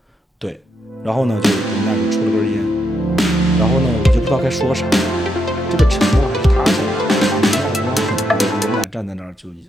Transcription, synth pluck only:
4.05 C5
4.17 F4
4.27 C5
4.39 F4
4.49 F4
4.61 A4
4.71 F4
4.82 F4
4.92 G4
5.04 F4
5.14 F4
5.26 G4
5.36 F4
5.47 C5
5.57 F4
5.69 F4
5.79 D5
5.91 G4
6.01 D5
6.13 G4
6.23 G4
6.35 B4
6.45 G4
6.56 G4
6.66 A4
6.78 G4
6.88 G4
7.00 B4
7.10 G4
7.22 C5
7.32 G4
7.43 G4
7.53 E5
7.65 A4
7.75 E5
7.87 A4
7.97 A4
8.08 C5
8.18 A4
8.30 A4
8.40 B4
8.52 A4
8.62 A4
8.74 B4

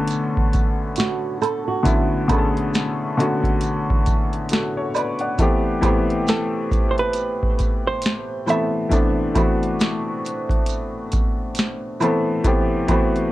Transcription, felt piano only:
Already playing: D3 A3 B3 C#4 F#4 A4
1.83 D3 A3 B3 C#4 E4
2.28 D3 A3 B3 C#4 G#4
2.38 A4
3.17 D3 A3 B3 C#4 F#4
4.51 F#4 A4
4.77 A4 C#5
4.95 B4 D5
5.21 D5 F#5
5.38 E3 A3 B3 C4 G4
5.81 E3 A3 B3 C4 G4
8.47 E3 A3 B3 C4 A4
8.89 E3 A3 B3 C4 D4
9.34 E3 A3 B3 C4 F#4
12.00 E3 A3 B3 C4 A4
12.44 E3 A3 B3 C4 G4
12.88 E3 A3 B3 C4 F#4

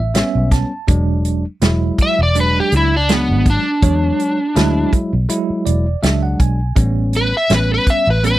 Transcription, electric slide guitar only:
2.02 E5
2.23 D5
2.40 B4
2.60 G4
2.77 E4
2.97 D4
3.13 B3
3.50 D4
7.16 B4
7.37 E5
7.54 B4
7.74 B4
7.90 E5
8.10 B4
8.27 B4

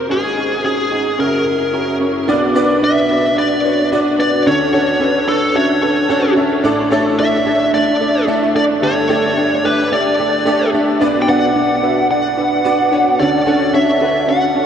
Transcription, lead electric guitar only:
0.11 G#4
0.66 G#4
1.20 A#4
2.84 E5
3.38 D5
4.20 D5
4.47 C#5
5.28 A4
5.56 C#5
7.20 E5
7.74 D5
8.56 D5
8.84 C#5
9.65 B4
9.93 D5
11.22 G5
11.29 F#5
12.11 F#5
13.20 D5
13.75 E5
14.29 F#5

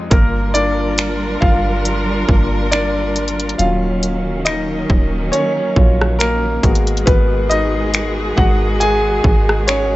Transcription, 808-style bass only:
0.11 G1
1.42 G1
2.29 G1
3.59 D#1
4.90 D#1
5.76 A#1
6.63 G#1
7.07 G#1
8.38 G#1
9.24 G#1

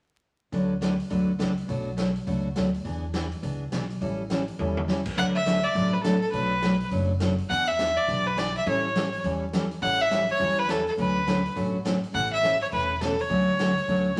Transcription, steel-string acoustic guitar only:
0.53 D3 F#3 A3 D4 F#4 B4
0.81 D3 F#3 A3 D4 F#4 B4
1.10 D3 F#3 A3 D4 F#4 B4
1.39 D3 F#3 A3 D4 F#4 B4
1.68 B2 F#3 A3 D4 F#4
1.97 B2 F#3 A3 D4 F#4
2.27 B2 F#3 A3 D4 F#4
2.56 B2 F#3 A3 D4 F#4
2.84 E3 B3 D4 G#4
3.14 E3 B3 D4 G#4
3.42 E3 B3 D4 G#4
3.72 E3 B3 D4 G#4
4.01 E3 G3 C#4 E4 A4
4.30 E3 G3 C#4 E4 A4
4.59 E3 G3 C#4 E4 A4
4.88 E3 G3 C#4 E4 A4
5.17 D3 F#3 A3 D4 F#4 B4
5.46 D3 F#3 A3 D4 F#4 B4
5.75 D3 F#3 A3 D4 F#4 B4
6.04 D3 F#3 A3 D4 F#4 B4
6.32 B2 F#3 A3 D4 F#4
6.62 B2 F#3 A3 D4 F#4
6.91 B2 F#3 A3 D4 F#4
7.21 B2 F#3 A3 D4 F#4
7.50 E3 B3 D4 G#4
7.79 E3 B3 D4 G#4
8.08 E3 B3 D4 G#4
8.37 E3 B3 D4 G#4
8.66 E3 G3 C#4 E4 A4
8.95 E3 G3 C#4 E4 A4
9.24 E3 G3 C#4 E4 A4
9.53 E3 G3 C#4 E4 A4
9.81 E3 G3 C#4 E4 A4
10.10 E3 G3 C#4 E4 A4
10.39 E3 G3 C#4 E4 A4
10.68 E3 G3 C#4 E4 A4
10.97 D3 F#3 A3 C#4 F#4
11.27 D3 F#3 A3 C#4 F#4
11.55 D3 F#3 A3 C#4 F#4
11.85 D3 F#3 A3 C#4 F#4
12.13 B2 E3 A3 C#4 A4
12.42 B2 E3 A3 C#4 A4
12.71 B2 E3 A3 C#4 A4
13.01 B2 E3 A3 C#4 A4
13.29 D3 F#3 A3 C#4 F#4
13.59 D3 F#3 A3 C#4 F#4
13.88 D3 F#3 A3 C#4 F#4
14.16 D3

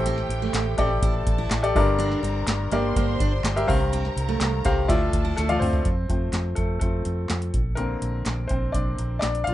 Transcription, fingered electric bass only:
Already playing: A1
0.29 A1
0.53 A1
0.78 A1
1.02 A1
1.27 A1
1.50 A1
1.75 G1
2.23 G1
2.47 G1
2.72 G1
2.96 G1
3.20 G1
3.44 G1
3.69 C2
4.16 C2
4.40 C2
4.65 C2
4.89 D2
5.13 D2
5.38 D2
5.61 D2
5.86 F2
6.10 F2
6.33 F2
6.58 F2
6.82 F2
7.06 F2
7.30 F2
7.54 A#1
8.02 A#1
8.26 A#1
8.50 A#1
8.74 A#1
8.99 A#1
9.23 A#1
9.47 A#1

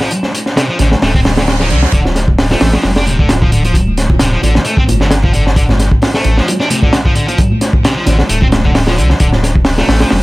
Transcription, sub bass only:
0.80 A1
1.02 D1
1.71 C2
1.93 D1
2.61 A1
2.84 F1
3.07 D1
4.43 A1
4.88 G1
6.25 A1
8.07 A1
8.30 D1
8.98 C2
9.20 D1
9.89 A1
10.12 F1

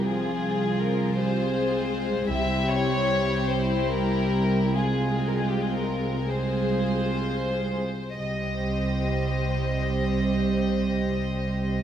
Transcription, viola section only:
0.05 F3 C4
1.17 G3 C4
1.55 G#3
1.92 G#3
2.30 G3 C4
3.48 G3
4.75 G#3 C4
6.28 G#3 C4
8.19 G3 C4

